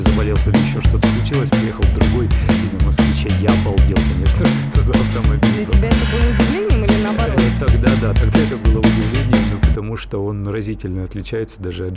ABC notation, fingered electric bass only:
X:1
M:4/4
L:1/16
Q:"Swing" 1/4=123
K:Gblyd
V:1 name="Fingered electric bass" clef=bass
D,,3 A,, D,2 A,,,2 A,,,2 D,2 B,, z _F,,, =F,,, | G,,,3 G,,, G,,2 D,,2 D,,2 G,,2 G,,,2 C,,2 | D,,3 A,, D,2 A,,,2 A,,,2 D,2 B,, z _C,, =C,, | D,,3 C,,2 z B,,, A,,,2 z D,, C,, B,,,2 A,,,2 |
A,,,4- A,,, z B,,, C,, B,,,2 A,,,4 E,,2 |]